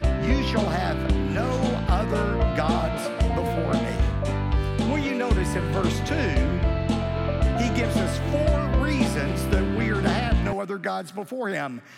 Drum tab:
HH |x---x---x---x---|x---x---x---x---|x---x---x---x---|x---x---x---x---|
SD |----o------oo---|----o-o-----o-o-|----o------oo---|----o------oo---|
BD |o-o-----o-----o-|--o-----o-----o-|--o-----o-------|o-o-----o-------|

HH |x---x---x---x---|
SD |----o------oo-o-|
BD |o-o-----o-----o-|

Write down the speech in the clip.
You shall have no other gods before me. Will you notice in verse 2 he gives us four reasons that we are to have no other gods before him.